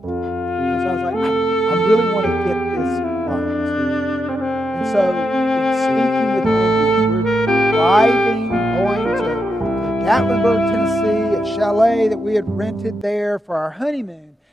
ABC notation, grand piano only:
X:1
M:3/4
L:1/8
Q:1/4=55
K:F
V:1 name="Grand piano" clef=bass
F,, C, [A,C] F, E,, C | F,, C, C A, C C, | A,,, A,, [CF] C B,,, [DF] | C,, G,, C G, C G,, |]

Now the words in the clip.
because I was like, I, I really want to get this right. And so, in speaking with Wendy, as we're driving, going to, to Gatlinburg, Tennessee, a chalet that we had rented there for our honeymoon,